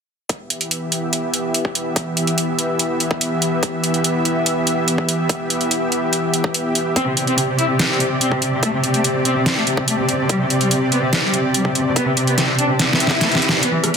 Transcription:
0.29 E3 B3 G4 E5, kick, closed hi-hat
0.50 closed hi-hat
0.61 closed hi-hat
0.71 closed hi-hat
0.92 closed hi-hat
1.13 closed hi-hat
1.34 closed hi-hat
1.54 closed hi-hat
1.65 kick
1.75 closed hi-hat
1.96 kick, closed hi-hat
2.17 closed hi-hat
2.27 closed hi-hat
2.38 closed hi-hat
2.59 closed hi-hat
2.79 closed hi-hat
3.00 closed hi-hat
3.11 kick
3.21 closed hi-hat
3.42 closed hi-hat
3.63 kick, closed hi-hat
3.84 closed hi-hat
3.94 closed hi-hat
4.04 closed hi-hat
4.25 closed hi-hat
4.46 closed hi-hat
4.67 closed hi-hat
4.88 closed hi-hat
4.98 kick
5.09 closed hi-hat
5.29 kick, closed hi-hat
5.50 closed hi-hat
5.61 closed hi-hat
5.71 closed hi-hat
5.92 closed hi-hat
6.13 closed hi-hat
6.34 closed hi-hat
6.44 kick
6.54 closed hi-hat
6.75 closed hi-hat
6.96 C3 C4 D5, kick, closed hi-hat
7.07 C3
7.17 C3, closed hi-hat
7.27 C4, closed hi-hat
7.38 C3, closed hi-hat
7.48 C3
7.59 E4, closed hi-hat
7.69 C3
7.79 C3, snare, closed hi-hat
7.90 C4
8.00 C3, closed hi-hat
8.11 C3
8.21 C4, closed hi-hat
8.31 C3, kick
8.42 C3, closed hi-hat
8.52 C3
8.63 A3, kick, closed hi-hat
8.73 C3
8.84 C3, closed hi-hat
8.94 A3, closed hi-hat
9.04 C3, closed hi-hat
9.15 C3
9.25 C4, closed hi-hat
9.36 C3
9.46 C3, snare, closed hi-hat
9.57 A3
9.67 C3, closed hi-hat
9.77 C3, kick
9.88 A3, closed hi-hat
9.98 C3
10.09 C3, closed hi-hat
10.19 C3
10.29 G3, kick, closed hi-hat
10.40 C3
10.50 C3, closed hi-hat
10.61 G3, closed hi-hat
10.71 C3, closed hi-hat
10.82 C3
10.92 B3, closed hi-hat
11.02 C3
11.13 C3, snare, closed hi-hat
11.23 G3
11.34 C3, closed hi-hat
11.44 C3
11.54 G3, closed hi-hat
11.65 C3, kick
11.75 C3, closed hi-hat
11.86 C3
11.96 B3, kick, closed hi-hat
12.07 C3
12.17 C3, closed hi-hat
12.27 B3, closed hi-hat
12.38 C3, snare, closed hi-hat
12.48 C3
12.59 D4, closed hi-hat
12.69 C3
12.79 C3, snare, closed hi-hat, swell
12.90 B3, snare
13.00 C3, closed hi-hat
13.07 C3, kick, snare
13.21 A3, snare, closed hi-hat
13.32 C3, snare, closed hi-hat
13.42 C3, closed hi-hat
13.49 C3, snare
13.63 E3 B3 G4 E5, closed hi-hat, riser
13.73 E3
13.84 E3, cross-stick, closed hi-hat

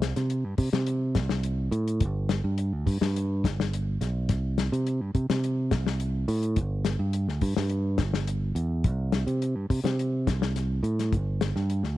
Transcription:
Already playing: C2
0.02 snare, closed hi-hat
0.16 C3, snare, closed hi-hat
0.30 closed hi-hat
0.44 G2
0.58 C3, kick, open hi-hat
0.73 C3, snare, closed hi-hat
0.87 closed hi-hat
1.15 C2, kick, snare, closed hi-hat
1.29 snare
1.43 closed hi-hat
1.71 A2, closed hi-hat
1.88 closed hi-hat
2.00 G1, kick, closed hi-hat
2.29 snare, closed hi-hat
2.44 G2
2.58 closed hi-hat
2.73 D2
2.86 G2, kick, open hi-hat
3.01 G2, snare
3.16 closed hi-hat
3.44 G1, kick, snare, closed hi-hat
3.60 snare
3.73 closed hi-hat
4.01 B1, snare, closed hi-hat
4.29 C2, kick, snare, closed hi-hat
4.58 snare, closed hi-hat
4.72 C3, closed hi-hat
4.87 closed hi-hat
5.01 G2
5.15 C3, kick, closed hi-hat
5.30 C3, snare, closed hi-hat
5.44 closed hi-hat
5.71 C2, kick, snare, closed hi-hat
5.87 snare
6.00 closed hi-hat
6.28 A2, open hi-hat
6.43 closed hi-hat
6.56 G1, kick, closed hi-hat
6.85 snare, closed hi-hat
6.99 G2
7.13 closed hi-hat
7.28 D2, snare
7.41 G2, kick, open hi-hat
7.57 G2, snare
7.70 closed hi-hat
7.98 G1, kick, snare, closed hi-hat
8.14 snare
8.27 closed hi-hat
8.55 E2, closed hi-hat
8.84 C2, kick, closed hi-hat
9.12 snare, closed hi-hat
9.27 C3, closed hi-hat
9.42 closed hi-hat
9.55 G2
9.70 C3, kick, open hi-hat
9.84 C3, snare, closed hi-hat
9.99 closed hi-hat
10.27 C2, kick, snare, closed hi-hat
10.42 snare
10.56 snare, closed hi-hat
10.83 A2, closed hi-hat
10.99 snare, closed hi-hat
11.13 G1, kick, closed hi-hat
11.41 snare, closed hi-hat
11.56 G2, snare
11.70 closed hi-hat
11.83 D2, snare

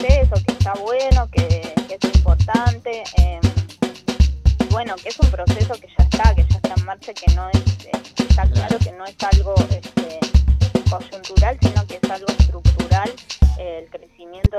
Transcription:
0.09 kick, closed hi-hat, shekere
0.22 kick
0.35 closed hi-hat, shekere
0.48 snare, shekere
0.60 closed hi-hat, shekere
0.74 snare
0.86 closed hi-hat, shekere
1.00 shekere
1.11 kick, closed hi-hat, shekere
1.37 snare, closed hi-hat, shekere
1.50 shekere
1.63 snare, closed hi-hat, shekere
1.77 snare
1.89 closed hi-hat, shekere
2.02 snare, shekere
2.14 kick, closed hi-hat, shekere
2.28 kick, closed hi-hat
2.40 closed hi-hat, shekere
2.54 snare, shekere
2.66 closed hi-hat, shekere
2.93 closed hi-hat, shekere
3.05 shekere
3.17 kick, closed hi-hat, shekere
3.32 closed hi-hat
3.43 snare, closed hi-hat, shekere
3.57 snare, shekere
3.69 closed hi-hat, shekere
3.82 snare
3.94 closed hi-hat, shekere
4.07 snare, closed hi-hat, shekere
4.20 kick, closed hi-hat, shekere
4.45 kick, closed hi-hat, shekere
4.59 snare, shekere
4.70 closed hi-hat, shekere
4.86 snare
4.97 open hi-hat, shekere
5.10 shekere
5.22 kick, snare, closed hi-hat, shekere
5.47 snare, closed hi-hat, shekere
5.60 snare, shekere
5.73 closed hi-hat, shekere
5.99 kick, closed hi-hat, shekere
6.12 snare, shekere
6.24 kick, closed hi-hat, shekere
6.38 kick, closed hi-hat
6.50 closed hi-hat, shekere
6.63 snare, closed hi-hat, shekere
6.77 closed hi-hat, shekere
7.01 closed hi-hat, shekere
7.17 shekere
7.27 kick, closed hi-hat, shekere
7.41 closed hi-hat
7.54 snare, closed hi-hat, shekere
7.67 snare, shekere
7.79 closed hi-hat, shekere
7.93 snare
8.04 closed hi-hat, shekere
8.17 snare, shekere
8.30 kick, closed hi-hat, shekere
8.43 kick
8.55 snare, closed hi-hat, shekere
8.68 snare, shekere
8.81 closed hi-hat, shekere
9.06 closed hi-hat, shekere
9.20 snare, shekere
9.32 kick, closed hi-hat, shekere
9.57 snare, closed hi-hat, shekere
9.70 shekere
9.83 snare, closed hi-hat, shekere
9.97 snare
10.09 closed hi-hat, shekere
10.22 snare, shekere
10.34 kick, closed hi-hat, shekere
10.48 kick, closed hi-hat
10.60 snare, closed hi-hat, shekere
10.74 snare, closed hi-hat, shekere
10.86 closed hi-hat, shekere
11.00 snare
11.12 closed hi-hat, shekere
11.24 shekere
11.37 kick, closed hi-hat, shekere
11.52 closed hi-hat
11.62 snare, closed hi-hat, shekere
11.76 shekere
11.89 snare, closed hi-hat, shekere
12.03 snare
12.15 closed hi-hat, shekere
12.28 snare, closed hi-hat, shekere
12.39 kick, closed hi-hat, shekere
12.65 kick, snare, closed hi-hat, shekere
12.79 snare, shekere
12.91 closed hi-hat, shekere
13.05 snare
13.17 open hi-hat, shekere
13.30 shekere
13.42 kick, crash

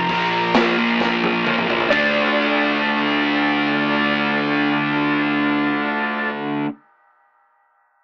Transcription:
Already playing: A#5
0.09 A#2 F3 A#3 F4 A#4 D5, kick, open hi-hat
0.54 A#2 F3 A#3, snare, open hi-hat
0.78 A#2 F3 A#3
1.00 A#2 F3 A#3, kick, snare
1.24 high tom
1.45 A#2 F3 A#3, mid tom
1.58 mid tom
1.67 A#2 F3 A#3, floor tom
1.80 floor tom
1.89 D3 A3 D4 F4 A4 D5, kick, ride bell

